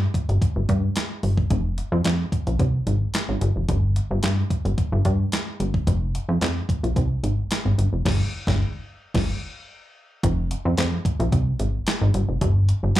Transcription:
0.14 kick medium
0.14 closed hi-hat medium
0.29 0.39 G1 medium
0.29 closed hi-hat soft
0.42 kick medium
0.42 closed hi-hat medium
0.56 0.66 G1 medium
0.69 0.90 G2 loud
0.69 kick medium
0.69 closed hi-hat medium
0.96 snare loud
0.96 clap medium
0.96 closed hi-hat medium
1.23 1.44 G1 medium
1.23 open hi-hat medium
1.37 kick loud
1.50 1.83 F1 loud
1.50 kick loud
1.50 closed hi-hat medium
1.78 closed hi-hat medium
1.92 2.02 F2 loud
2.04 2.26 F2 medium
2.04 snare loud
2.04 clap medium
2.04 closed hi-hat medium
2.32 kick medium
2.32 closed hi-hat medium
2.47 2.57 A#1 medium
2.47 closed hi-hat medium
2.59 2.80 C2 medium
2.59 kick medium
2.59 closed hi-hat medium
2.87 3.08 G#1 medium
2.87 closed hi-hat medium
3.14 snare loud
3.14 clap loud
3.14 closed hi-hat medium
3.29 3.39 G#1 medium
3.41 3.52 G1 loud
3.41 closed hi-hat medium
3.56 3.66 F1 medium
3.69 4.01 G1 loud
3.69 kick loud
3.69 closed hi-hat medium
3.96 closed hi-hat medium
4.11 4.20 G1 loud
4.23 4.44 G2 medium
4.23 snare loud
4.23 clap loud
4.23 closed hi-hat loud
4.50 kick medium
4.50 closed hi-hat medium
4.65 4.75 G1 medium
4.65 closed hi-hat soft
4.78 kick medium
4.78 closed hi-hat medium
4.92 5.02 G1 loud
5.05 5.26 G2 loud
5.05 kick medium
5.05 closed hi-hat medium
5.32 snare loud
5.32 clap medium
5.32 closed hi-hat medium
5.60 5.81 G1 medium
5.60 closed hi-hat medium
5.74 kick medium
5.87 6.19 F1 loud
5.87 kick loud
5.87 closed hi-hat medium
6.15 closed hi-hat medium
6.29 6.38 F2 medium
6.41 6.62 F2 loud
6.41 snare loud
6.41 clap loud
6.41 closed hi-hat loud
6.69 kick loud
6.69 closed hi-hat medium
6.83 6.93 A#1 medium
6.83 closed hi-hat medium
6.96 7.17 C2 loud
6.96 kick medium
6.96 closed hi-hat medium
7.23 7.44 G#1 medium
7.23 closed hi-hat medium
7.51 snare loud
7.51 clap medium
7.51 closed hi-hat medium
7.65 7.75 G#1 medium
7.78 7.89 G1 medium
7.78 closed hi-hat medium
7.93 8.02 F1 medium
8.05 8.24 G1 loud
8.05 kick loud
8.05 snare loud
8.05 crash medium
8.47 8.65 G1 loud
8.47 kick medium
8.47 snare loud
9.14 9.33 G1 loud
9.14 kick medium
9.14 snare medium
9.14 crash medium
10.23 10.55 F1 loud
10.23 kick loud
10.23 closed hi-hat loud
10.51 closed hi-hat medium
10.65 10.75 F2 loud
10.77 10.99 F2 loud
10.77 snare loud
10.77 clap medium
10.77 closed hi-hat loud
11.05 kick loud
11.05 closed hi-hat medium
11.20 11.29 A#1 loud
11.20 closed hi-hat medium
11.32 11.53 C2 medium
11.32 kick medium
11.32 closed hi-hat medium
11.59 11.80 G#1 medium
11.59 closed hi-hat medium
11.87 snare loud
11.87 clap medium
11.87 closed hi-hat medium
12.01 12.11 G#1 loud
12.14 12.25 G1 loud
12.14 closed hi-hat medium
12.28 12.38 F1 medium
12.41 12.73 G1 loud
12.41 kick loud
12.41 closed hi-hat loud
12.69 closed hi-hat medium
12.83 12.93 G1 loud
12.95 13.00 G2 medium
12.95 snare loud
12.95 closed hi-hat medium

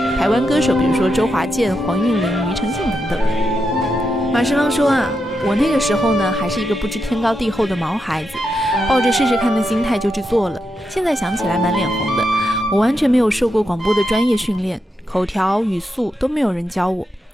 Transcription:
0.00 0.28 C3 medium
0.00 0.30 F5 medium
0.28 1.76 C3 medium
0.28 1.39 C5 medium
0.50 1.96 G3 soft
0.67 2.13 C4 soft
0.84 2.31 D4 soft
1.04 2.49 G4 soft
1.75 3.87 D3 soft
1.79 2.17 D5 medium
2.15 2.44 F5 medium
2.43 2.52 A5 soft
2.51 3.22 G5 medium
3.18 5.25 A2 soft
3.18 4.23 A5 medium
3.38 4.75 F3 soft
3.56 4.92 A3 soft
3.71 5.08 C4 soft
3.88 5.25 F4 soft
4.58 4.93 A4 medium
4.91 5.26 C5 medium
5.27 5.61 C5 medium
5.58 7.71 D3 medium
5.58 6.66 D5 medium
8.35 8.46 C6 medium
8.44 8.79 A5 medium
8.73 10.73 G3 medium
8.78 9.11 G5 loud
9.09 9.43 F5 medium
9.41 9.91 D5 medium
11.06 11.41 G5 medium
11.39 13.47 A2 medium
11.39 11.76 A5 medium
11.74 12.10 C6 medium
12.08 12.60 D6 medium
13.81 14.13 C6 medium

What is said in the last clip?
台湾歌手，比如说周华健、黄韵玲、庾澄庆等等。马世芳说啊。我那个时候呢，还是一个不知天高地厚的毛孩子，抱着试试看的心态就去做了。现在想起来满脸红的，我完全没有受过广播的专业训练，口条语速都没有人教我。